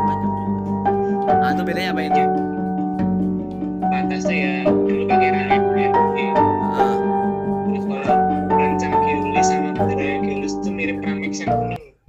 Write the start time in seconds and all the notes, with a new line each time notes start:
Already playing: G1 G3 D4 F#4 G4 A4 A#4 D5 F#5 G5 A5 A#5
0.02 G3
0.22 G3
0.46 G3
0.66 G3
0.85 G3 G4 G5
1.09 G3
1.27 F#1 F#3 F#4 A4 D5 F#5
1.49 D4
1.72 F#3
1.92 D4
2.11 F#3 F#4 A4 F#5
2.35 D4
2.57 F#3
2.78 D4
2.99 F#1 F#3
3.19 D4
3.39 F#3
3.61 D4
3.82 F#3 F#5
4.03 D4
4.25 F#3 D5
4.43 D4
4.65 G1 G3 D4 G4 A#4 D5
4.88 G3
5.10 G3 F#4 F#5
5.31 G3
5.50 G3 G4 G5
5.74 G3
5.94 G3 A#4 A#5
6.19 G3
6.35 G1 A4 D5 A5
6.40 D4
6.60 G3
6.77 G4 A#4 G5
6.82 G3
7.03 G3
7.23 G3
7.44 G3
7.65 G3
7.86 G3
8.05 F#1 F#3 F#4 A4 D5 F#5
8.29 D4
8.49 F#3 A4 A5
8.71 D4
8.92 F#3 A4 A5
9.13 D4
9.35 F#3 F#4 F#5
9.58 D4
9.75 G1 G5
9.79 G3 G4 A#4 D5
10.00 D4
10.20 G3
10.43 D4
10.63 G3
10.83 D4
11.05 G3
11.26 D4
11.46 A#1 A#3 A4 D5 F5